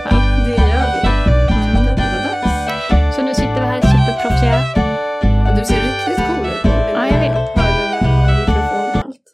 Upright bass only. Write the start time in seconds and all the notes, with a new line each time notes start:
0.11 G1
0.58 D2
1.03 G1
1.26 B1
1.50 A1
1.73 G1
1.97 G1
2.45 D2
2.92 D2
3.38 A1
3.83 C2
4.30 C2
4.76 D2
5.23 G#1
5.70 G1
6.18 D2
6.64 A1
7.11 B1
7.56 E1
8.01 C2
8.48 D2
8.95 A1